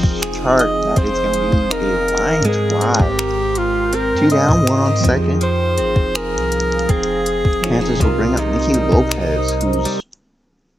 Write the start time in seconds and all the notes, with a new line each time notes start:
Already playing: F3 C4 D#4 G#4 F5 D#6
0.03 F1, kick
0.22 G#4, finger snap, closed hi-hat
0.59 D#5, closed hi-hat
0.96 F1 C4 C5, kick, closed hi-hat
1.33 closed hi-hat
1.52 F1, kick
1.71 D#4 A#4, finger snap, closed hi-hat
2.08 closed hi-hat
2.41 G#2 G#3 A#4 G5 C6, closed hi-hat
2.46 C4 G#4 A#4
2.81 C4, closed hi-hat
2.95 G#4
3.00 G#1 G4, kick
3.19 A#4, finger snap, closed hi-hat
3.55 F4, closed hi-hat
3.93 C4 A#4, closed hi-hat
4.12 G#2
4.30 D#5, closed hi-hat
4.49 G#2, kick
4.67 F4, finger snap, closed hi-hat
4.86 G4
5.00 F2 F3 C4 G#4 F5 D#6, kick
5.05 D#4 G4, closed hi-hat
5.14 G#4
5.41 F3 C5, closed hi-hat
5.78 G#1 C4, closed hi-hat
5.96 F1, kick
6.15 G#4 A#4, finger snap, closed hi-hat
6.34 C2
6.52 closed hi-hat
6.89 F1 C4 G#4, kick, closed hi-hat
7.26 closed hi-hat
7.45 F1, kick
7.61 F3 C4 C#4 D#4 F4, finger snap, closed hi-hat
7.82 D#4
7.97 C2 C3 C4 C5 A#5, kick
8.01 D#4 F4 A#4, closed hi-hat
8.37 C3 D#4, closed hi-hat
8.74 G3, closed hi-hat
8.92 C2, kick
9.11 D#4, finger snap, closed hi-hat
9.48 closed hi-hat
9.61 closed hi-hat
9.73 closed hi-hat
9.85 G3, closed hi-hat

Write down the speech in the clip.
chart. That is going to be a line drive. Two down, one on second. Panthers will bring up Nicky Lopez, who's